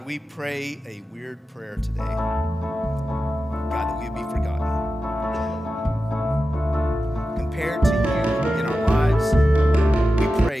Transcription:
1.77 2.39 A1 medium
1.98 2.13 A3 soft
1.98 2.14 C#4 soft
1.98 2.14 E4 soft
1.98 2.14 A4 medium
2.17 2.33 A3 medium
2.17 2.33 C#4 medium
2.17 2.33 E4 medium
2.17 2.33 A4 medium
2.39 2.66 E2 medium
2.61 2.77 A3 medium
2.61 2.78 C#4 soft
2.61 2.78 E4 medium
2.61 2.78 A4 medium
2.84 3.29 C#2 medium
3.08 3.23 A3 medium
3.08 3.24 C#4 medium
3.08 3.24 E4 medium
3.08 3.24 A4 medium
3.29 3.90 D2 medium
3.50 3.65 A3 soft
3.50 3.66 D4 soft
3.50 3.66 F4 soft
3.50 3.67 A4 medium
3.70 3.85 A3 medium
3.70 3.85 D4 medium
3.70 3.85 F4 medium
3.70 3.86 A4 medium
3.90 4.17 A1 medium
4.14 4.30 A3 medium
4.14 4.30 D4 soft
4.14 4.31 F4 medium
4.14 4.31 A4 medium
4.35 4.80 D2 medium
4.59 4.75 A3 medium
4.59 4.75 D4 medium
4.59 4.75 F4 medium
4.59 4.76 A4 medium
4.80 5.41 A1 medium
5.02 5.17 A3 medium
5.02 5.17 C#4 medium
5.02 5.18 E4 medium
5.02 5.18 A4 medium
5.22 5.37 A3 medium
5.22 5.37 C#4 medium
5.22 5.37 E4 medium
5.22 5.38 A4 medium
5.41 5.68 E2 medium
5.65 5.81 A3 medium
5.65 5.81 C#4 medium
5.65 5.82 E4 soft
5.65 5.82 A4 medium
5.85 6.31 A1 medium
6.11 6.26 A3 medium
6.11 6.26 C#4 medium
6.11 6.27 E4 medium
6.11 6.27 A4 medium
6.31 6.92 D2 medium
6.53 6.68 A3 medium
6.53 6.69 D4 medium
6.53 6.69 F4 soft
6.53 6.69 A4 medium
6.73 6.88 A3 medium
6.73 6.88 D4 medium
6.73 6.88 F4 medium
6.73 6.89 A4 medium
6.92 7.19 A1 medium
7.15 7.32 A3 medium
7.15 7.32 D4 soft
7.15 7.32 F4 soft
7.15 7.33 A4 medium
7.37 7.64 D2 medium
7.61 7.77 A3 medium
7.61 7.77 D4 medium
7.61 7.77 F4 medium
7.61 7.78 A4 medium
7.82 8.43 A1 medium
7.82 8.08 D5 medium
7.82 davul low medium
8.03 8.19 A3 medium
8.03 8.19 C#4 soft
8.03 8.19 E4 soft
8.03 8.19 A4 medium
8.03 8.43 C#5 medium
8.03 davul high medium
8.23 8.38 A3 medium
8.23 8.38 C#4 medium
8.23 8.39 E4 medium
8.23 8.39 A4 medium
8.23 davul high medium
8.43 8.70 E2 medium
8.43 8.71 A#4 medium
8.43 davul high medium
8.56 davul high soft
8.66 8.82 A3 soft
8.66 8.83 C#4 soft
8.66 8.83 E4 soft
8.66 8.83 A4 medium
8.66 8.91 A4 medium
8.66 davul high medium
8.78 davul high soft
8.87 9.14 A1 medium
8.87 9.17 G4 medium
8.87 davul high medium
8.87 davul low medium
9.01 davul high soft
9.11 9.27 A3 medium
9.11 9.27 C#4 medium
9.11 9.28 E4 medium
9.11 9.28 A4 medium
9.16 9.34 A4 medium
9.32 9.93 D2 loud
9.32 9.72 A4 medium
9.32 davul low medium
9.54 9.69 A3 soft
9.54 9.70 D4 medium
9.54 9.70 F4 soft
9.54 9.70 A4 soft
9.54 davul high medium
9.73 9.88 A3 medium
9.73 9.88 D4 medium
9.73 9.89 F4 medium
9.73 9.89 A4 medium
9.73 davul high medium
9.77 9.95 G4 medium
9.93 10.20 A1 medium
9.93 10.21 F4 medium
9.93 davul high medium
10.06 davul high soft
10.17 10.33 A3 medium
10.17 10.33 D4 medium
10.17 10.33 F4 medium
10.17 10.41 G4 medium
10.17 10.34 A4 medium
10.17 davul high medium
10.29 davul high soft
10.39 10.49 A#1 medium
10.39 10.49 F4 medium
10.39 davul high medium
10.39 davul low medium

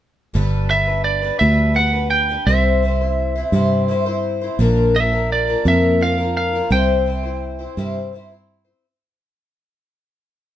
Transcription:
0.34 1.30 G1 medium
0.34 0.70 G2 medium
0.34 0.70 D3 medium
0.34 0.68 G3 medium
0.34 0.70 B3 medium
0.34 0.71 D4 medium
0.34 0.71 B4 medium
0.69 0.87 G3 medium
0.69 0.88 B3 medium
0.69 0.87 D4 medium
0.69 0.86 B4 medium
0.69 1.04 E5 medium
0.87 1.24 G3 soft
0.87 1.23 B3 soft
0.87 1.22 D4 soft
0.87 1.21 B4 soft
1.04 1.39 D5 medium
1.22 1.39 G3 soft
1.22 1.39 B3 soft
1.22 1.40 D4 soft
1.22 1.40 B4 soft
1.39 2.36 D2 medium
1.39 1.75 G2 medium
1.39 1.76 D3 medium
1.39 1.73 G3 medium
1.39 1.74 B3 medium
1.39 1.75 D4 medium
1.39 1.76 B4 medium
1.39 1.77 E5 medium
1.74 1.93 G3 medium
1.74 1.93 B3 medium
1.74 1.92 D4 medium
1.74 1.92 B4 medium
1.74 2.10 F#5 medium
1.93 2.30 G3 soft
1.93 2.30 B3 soft
1.93 2.29 D4 soft
1.93 2.28 B4 soft
2.10 2.48 G5 medium
2.29 2.47 G3 soft
2.29 2.48 B3 soft
2.29 2.48 D4 soft
2.29 2.47 B4 soft
2.46 3.42 C2 medium
2.46 2.82 C3 medium
2.46 2.81 G3 medium
2.46 2.82 C4 medium
2.46 2.83 E4 medium
2.46 2.84 C5 medium
2.46 4.20 E5 medium
2.82 3.00 G3 medium
2.82 3.01 C4 medium
2.82 3.01 E4 medium
2.82 3.00 C5 medium
3.01 3.37 C4 soft
3.01 3.36 E4 soft
3.01 3.34 C5 soft
3.36 3.53 C4 soft
3.36 3.54 E4 medium
3.36 3.53 C5 medium
3.52 4.48 G2 medium
3.52 3.88 C3 medium
3.52 3.87 G3 medium
3.52 3.88 C4 medium
3.52 3.90 E4 medium
3.52 3.90 C5 medium
3.88 4.06 G3 medium
3.88 4.07 C4 medium
3.88 4.07 E4 medium
3.88 4.05 C5 medium
4.06 4.43 C4 soft
4.06 4.42 E4 soft
4.06 4.40 C5 medium
4.41 4.60 C4 soft
4.41 4.60 E4 medium
4.41 4.59 C5 medium
4.59 5.54 A#1 medium
4.59 4.95 A#2 medium
4.59 4.95 D3 medium
4.59 4.94 F3 medium
4.59 4.95 A#3 medium
4.59 4.96 D4 medium
4.59 4.96 A#4 medium
4.95 5.13 F3 medium
4.95 5.12 A#4 medium
4.95 5.32 E5 medium
5.13 5.50 F3 soft
5.13 5.49 A#3 soft
5.13 5.48 D4 soft
5.13 5.46 A#4 soft
5.32 5.64 D5 medium
5.48 5.65 F3 soft
5.48 5.65 A#3 soft
5.48 5.65 D4 soft
5.48 5.65 A#4 soft
5.65 6.60 F2 medium
5.65 6.01 A#2 medium
5.65 6.01 D3 medium
5.65 6.00 F3 medium
5.65 6.01 A#3 medium
5.65 6.01 D4 medium
5.65 6.02 A#4 medium
5.65 6.03 E5 medium
6.01 6.18 F3 medium
6.01 6.19 A#3 medium
6.01 6.19 D4 medium
6.01 6.17 A#4 medium
6.01 6.36 F5 medium
6.18 6.55 F3 soft
6.18 6.55 A#3 soft
6.18 6.54 D4 soft
6.18 6.52 A#4 soft
6.37 6.72 F5 medium
6.53 6.71 F3 soft
6.53 6.71 A#3 soft
6.53 6.72 D4 medium
6.53 6.71 A#4 medium
6.70 7.66 C2 medium
6.70 7.06 C3 medium
6.70 7.05 G3 medium
6.70 7.06 C4 medium
6.70 7.07 E4 medium
6.70 7.08 C5 medium
6.70 8.45 G5 medium
7.07 7.25 C4 medium
7.07 7.24 E4 medium
7.07 7.22 C5 medium
7.23 7.60 C4 soft
7.23 7.59 E4 soft
7.23 7.58 C5 soft
7.59 7.77 C4 soft
7.59 7.77 E4 medium
7.59 7.77 C5 medium
7.77 8.73 G2 medium
7.77 8.13 C3 medium
7.77 8.12 G3 medium
7.77 8.13 C4 medium
7.77 8.13 E4 medium
7.77 8.14 C5 medium
8.13 8.30 G3 medium
8.13 8.31 C4 medium
8.13 8.31 E4 medium
8.13 8.29 C5 medium
8.30 8.67 C4 soft
8.30 8.65 E4 medium
8.30 8.63 C5 medium
8.65 8.85 C4 soft
8.65 8.84 E4 soft
8.65 8.83 C5 medium

